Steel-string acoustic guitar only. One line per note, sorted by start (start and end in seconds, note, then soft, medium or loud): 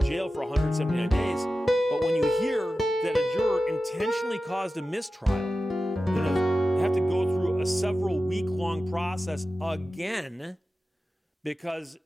0.00 0.52 C#3 medium
0.00 1.09 F4 soft
0.00 0.33 G#4 soft
0.00 0.18 C#5 medium
0.18 0.92 B4 medium
0.35 1.09 G#4 soft
0.56 0.90 D#3 medium
0.89 1.11 F3 medium
1.11 1.58 F#2 medium
1.11 1.71 A#3 medium
1.11 1.71 C#4 medium
1.11 1.67 F#4 medium
1.68 2.01 B4 loud
2.02 2.15 B4 loud
2.23 2.78 A4 loud
2.80 3.15 A4 loud
3.15 3.38 B4 medium
3.39 3.99 A4 medium
4.00 4.86 A#4 medium
4.86 5.27 G#4 medium
5.27 5.90 G2 medium
5.27 5.92 G3 soft
5.27 5.93 B3 soft
5.27 5.93 G4 soft
5.70 5.93 F4 soft
5.96 9.84 F#2 medium
6.07 9.95 F#3 medium
6.16 10.05 A#3 medium
6.26 10.15 C#4 medium
6.36 10.20 F#4 medium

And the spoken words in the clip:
jail for 179 days. But when you hear that a juror intentionally caused a mistrial, then have to go through a several week long process again because